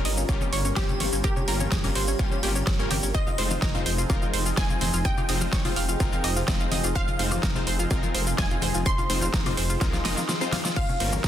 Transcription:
Already playing: G3 C#4 F4 A#4
0.05 G1 D#5, open hi-hat
0.17 C#4, cabasa
0.28 G1 G3 A#3 C#4 F4 G4, kick, cabasa, high woodblock
0.41 C#4, high conga, cabasa
0.53 G1 C#5, open hi-hat
0.65 C#4, cabasa
0.76 G1 G3 A#3 C#4 F4 G4 C5, kick, snare, cabasa, high woodblock
0.89 C#4, low conga, cabasa
1.00 G1 C#5, open hi-hat, high conga
1.13 G1 C#4, cabasa
1.24 G1 G4 A#4, kick, cabasa
1.36 C#4, low conga, cabasa, high woodblock
1.48 G1 G3 A#3 C#4 F4 A#4, open hi-hat
1.60 C#4, high conga, cabasa
1.72 G1 G#4, kick, snare, cabasa
1.84 G3 A#3 C#4 F4 A#4, open hi-hat, low conga, cabasa, high woodblock
1.95 G1 C5, open hi-hat
2.08 C#4, cabasa
2.19 G1 G3 A#3 C#4 F4 G4, kick, cabasa
2.31 C#4, high conga, cabasa
2.43 G1 G3 A#3 C#4 F4 G4, open hi-hat, high woodblock
2.56 C#4, cabasa
2.67 G1 C#4, kick, snare, cabasa
2.79 G3 A#3 C#4 F4 A#4, cabasa
2.91 G1 G4, open hi-hat, high conga, high woodblock
3.03 G1 C#4, cabasa
3.14 F1 F3 C4 D#4 G#4 C5 D#5, kick, cabasa
3.27 F4, low conga, cabasa
3.38 F1 G#3 C4 D#4 F4 C5, open hi-hat
3.51 F4, high conga, cabasa
3.62 F1 A#4, kick, snare, cabasa, high woodblock
3.75 G#3 C4 D#4 F4 C5, low conga, cabasa
3.86 F1 C5, open hi-hat
3.98 F4, cabasa
4.10 F1 G#3 C4 D#4 F4 A#4, kick, cabasa, high woodblock
4.22 F4, high conga, cabasa
4.34 F1 C5, open hi-hat
4.46 F4, cabasa
4.57 F1 G#3 C4 D#4 F4 D#5 G#5, kick, snare, cabasa
4.69 F4, low conga, cabasa, high woodblock
4.81 F1 C5, open hi-hat, high conga
4.94 F1 F4, cabasa
5.05 F1 D#5 G5, kick, cabasa
5.17 F4, low conga, cabasa, high woodblock
5.29 F1 G#3 C4 D#4 F4 C5 D#5, open hi-hat
5.41 F4, high conga, cabasa
5.53 F1 C#5, kick, snare, cabasa
5.65 G#3 C4 D#4 F4 C5, open hi-hat, low conga, cabasa
5.76 F1 F5, open hi-hat, high woodblock
5.89 F4, cabasa
6.00 F1 G#3 C4 D#4 F4 A#4, kick, cabasa
6.13 F4, high conga, cabasa
6.24 F1 D#5, open hi-hat, high woodblock
6.36 F4, cabasa
6.48 F1 G#3 C4 D#4 F4 D#5, kick, snare, cabasa
6.60 F4, cabasa
6.72 F1 D#5, open hi-hat, high conga
6.84 F1 F4, cabasa, high woodblock
6.95 F1 C5 F5, kick, cabasa
7.08 F4, low conga, cabasa
7.19 F1 G#3 C4 D#4 F4 C5, open hi-hat
7.31 F4, high conga, cabasa, high woodblock
7.43 F1 A#4, kick, snare, cabasa
7.55 G#3 C4 D#4 F4 C5, low conga, cabasa
7.67 F1 C5, open hi-hat
7.79 F4, cabasa
7.91 F1 G#3 C4 D#4 F4 A#4, kick, cabasa, high woodblock
8.03 F4, high conga, cabasa
8.15 F1 C5, open hi-hat
8.27 F4, cabasa
8.38 F1 G#3 C4 D#4 F4 D#5 G#5, kick, snare, cabasa, high woodblock
8.51 F4, low conga, cabasa
8.62 F1 C5, open hi-hat, high conga
8.75 F1 F4, cabasa
8.86 F1 C5 C6, kick, cabasa
8.98 F4, low conga, cabasa, high woodblock
9.10 F1 G#3 C4 D#4 F4 C5, open hi-hat
9.21 F4, high conga, cabasa
9.34 F1 A#4, kick, snare, cabasa
9.46 G#3 C4 D#4 F4 C5, open hi-hat, low conga, cabasa, high woodblock
9.57 F1 C5, open hi-hat
9.70 F4, cabasa
9.81 C2 G#3 C4 D#4 F4 A#4, kick, snare, cabasa
9.93 F4, snare, high conga, cabasa
10.05 F1 G#3 C4 D#4 F4 A#4 D#5, snare, open hi-hat, high woodblock
10.17 F4, snare, cabasa
10.29 F4, snare, cabasa
10.41 G#3 C4 D#4 F4 C5, cabasa
10.52 F5, snare, open hi-hat, high conga, high woodblock
10.65 F4, snare, cabasa
10.76 G1 G3 C#4 F4 A#4 C5 F5, kick, crash, cabasa
10.89 C#4, low conga, cabasa
11.00 G1 G3 A#3 C#4 F4 A#4 C5, open hi-hat, ride
11.12 C#4, high conga, cabasa
11.24 G1 A#4, kick

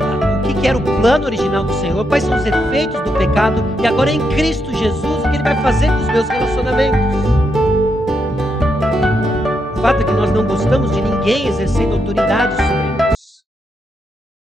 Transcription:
Already playing: D2
0.01 A3 D4 F#4 D5
0.21 G1 E5
0.43 B3 D4 G4
0.55 B3 D4 F#4
0.65 D2
0.85 B3 D4 G4
0.97 G1
1.38 D2 B3 D4 G4
1.60 G1
1.68 B3 D4 G4
1.90 D2
2.10 A3 D4 F#4
2.21 A3 D4 F#4
2.32 A1 F#5
2.52 A3 D4 E4 F#5
2.64 D2
2.95 D5
3.06 A1 A3 D4 F#4
3.15 C#5
3.27 D2
3.36 A3 D4 F#4 E5
3.57 G1
3.78 A#3 D4 G4
3.88 A#3 D4 G4
3.99 D2
4.19 A#3 D4 G4
4.31 G1
4.73 D2 A#3 D4 G4
4.83 E2
5.03 D2 A#3 D4 G4
5.24 D2 F#5
5.45 A3 D4 F#4 G5
5.57 A3 D4 F#4
5.67 A1 A5
5.87 A3 D4 F#4 F#5
5.99 D2
6.09 A5
6.30 G5
6.40 A1 A3 D4 F#4
6.62 A1
6.71 A3 D4 A4 F#5
6.92 G1 G5
7.12 B3 D4 G4
7.23 B3 D4 G4
7.34 D2
7.54 B3 D4 A4
7.66 G1
8.07 D2 B3 D4 G4
8.30 C#2
8.38 B3 D4 G4
8.60 D2 D5
8.80 A3 D4 F#4 E5
8.91 A3 D4 F#4
9.02 A1 F#5
9.23 A3 D4 F#4
9.34 D2
9.45 D5
9.76 A1 A3 D4 F#4
9.87 C#5
9.97 G#1
10.07 A3 D4 F#4 D5
10.17 D5
10.23 D5
10.28 G1 D5
10.39 D5
10.46 A#3 D4 D5
10.50 G4 D5
10.59 A#3 D4 G4 D5
10.67 D2 D5
10.75 D5
10.83 D5
10.90 A#3 D4 G4 D5
10.97 D5
11.02 G1 D5
11.12 D5
11.21 D5
11.27 D5
11.35 D5
11.44 D2 A#3 D4 G4
11.65 G1
11.75 A#3 D4 E4
11.96 G1
12.17 B3 D4 G4 E5
12.27 B3 D4 G4
12.40 F#5
12.58 D2 B3 D4 G4 G5
12.69 B3 D4 G4
12.99 E5
13.10 D2 B3 D4

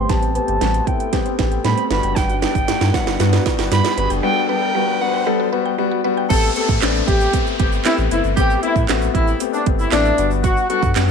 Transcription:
Already playing: A3 G4 C5 C6, riser
0.09 A1 G3 B3 C4 G4 A4 A5, kick, snare, closed hi-hat
0.22 C4, closed hi-hat
0.35 B3 C4 G4 B4 A5, closed hi-hat
0.48 G1 G5, closed hi-hat
0.61 A1 G3 B3 C4 F#4, snare, closed hi-hat
0.74 closed hi-hat
0.87 B3 C4 E4 G5, kick, closed hi-hat
1.00 G5, closed hi-hat
1.13 G3 B3 C4 G4, kick, snare, closed hi-hat
1.26 C4, closed hi-hat
1.39 A1 B3 C4 G4 B4, kick, snare, closed hi-hat
1.52 G5, closed hi-hat
1.64 A2 G3 B3 C4 G4 B5, snare, closed hi-hat
1.78 C4, closed hi-hat
1.90 G1 G3 B3 D4 F#4 B4 B5, snare, closed hi-hat
2.03 F#1 G5, closed hi-hat
2.16 G1 G3 G5, kick, snare, closed hi-hat, shaker
2.29 F#4, closed hi-hat, shaker
2.42 G3 B3 D4 B4 G5, snare, closed hi-hat, shaker
2.55 G1 G5, kick, closed hi-hat, shaker
2.68 G2 G3 B3 F#4, snare, closed hi-hat, shaker
2.81 G2, snare, closed hi-hat, shaker
2.94 G3 B3 F#4 F#5, kick, snare, closed hi-hat, shaker
3.07 G1 G5, snare, closed hi-hat, shaker
3.20 G2 G3 B3 F#4, snare, closed hi-hat, shaker
3.33 F#4, snare, closed hi-hat, shaker
3.45 G3 B3 F#4 B4, kick, snare, closed hi-hat, shaker
3.59 G1 G5, snare, closed hi-hat, shaker
3.71 G2 G3 B3 F#4 B5, snare, closed hi-hat, shaker
3.84 F#4, snare, closed hi-hat, shaker
3.97 G1 G3 B3 F#4 B4 B5, closed hi-hat
4.10 F#1 G5, closed hi-hat, shaker
4.23 G3 B3 F#4 G5
4.36 F#4
4.49 G3 B3 D4 B4 G5
4.62 G5
4.75 G3 B3 F#4
5.01 G3 B3 F#4 F#5
5.14 G5
5.26 G3 B3 A4
5.40 F#4
5.52 G3 B3 F#4 B4
5.65 G5
5.78 G3 B3 F#4
5.91 F#4
6.04 G3 B3 F#4 B4
6.17 G5
6.30 A1 A3 B3 C4 G4 A4, kick, closed hi-hat, crash, downlifter, shaker
6.43 shaker
6.56 A3 B3 C4 G4 A4, closed hi-hat
6.69 A2, kick, shaker
6.82 A1 A3 B3 C4 D4, snare, clap, closed hi-hat, shaker
6.95 shaker
7.08 A1 A3 B3 C4 G4, kick, closed hi-hat
7.21 shaker
7.33 A3 B3 C4 G4, kick, closed hi-hat, shaker
7.47 shaker
7.59 G1 A3 B3 C4 G4, kick, closed hi-hat
7.72 shaker
7.85 A3 B3 C4 E4 G4, snare, clap, closed hi-hat, shaker
7.98 A1, shaker
8.11 F#1 A3 B3 C4 E4, closed hi-hat, shaker
8.24 G1, shaker
8.37 A1 A3 B3 C4 G4, kick, closed hi-hat, shaker
8.50 shaker
8.63 A3 B3 C4 E4 G4, closed hi-hat
8.76 A2, kick, shaker
8.88 A1 A3 B3 C4 F#4, snare, clap, closed hi-hat, shaker
9.02 shaker
9.14 A1 A3 B3 C4 E4 G4, kick, closed hi-hat
9.27 shaker
9.40 A3 B3 C4 G4, closed hi-hat, shaker
9.53 D4, shaker
9.66 G1 A3 B3 C4 G4, kick, closed hi-hat
9.79 E4, shaker
9.92 A1 A3 B3 C4 D4 E4, snare, clap, closed hi-hat, shaker
10.05 shaker
10.18 G1 G3 B3 D4 F#4, closed hi-hat, shaker
10.31 shaker
10.44 F#4, kick, closed hi-hat, shaker
10.57 shaker
10.70 G3 B3 D4 F#4 A4, closed hi-hat
10.83 G2, kick, shaker
10.95 F#2 G3 B3 D4 F#4, snare, clap, closed hi-hat, shaker

